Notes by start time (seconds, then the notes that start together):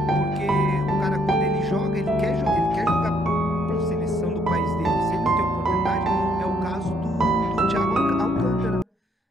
Already playing: D2 G3 A3 G5 A5 B5 C6
0.09 G1 G5
0.49 D2 B5
0.88 G3 A5
1.29 A3 G5
1.71 G3
2.07 D2 E5
2.46 A1 G#5
2.87 E2 D#6
3.26 G#3 C#6
3.69 A3
4.09 G#3
4.46 E2 B5
4.85 A1 A5
5.26 E2 C6
5.65 F#3 B5
5.85 G5
6.06 G3 A5
6.48 F#3
6.85 E2
7.21 A1 B5
7.58 G3 E6
7.76 C#6
7.96 C#4 E4 D#6
8.36 B1
8.73 F#3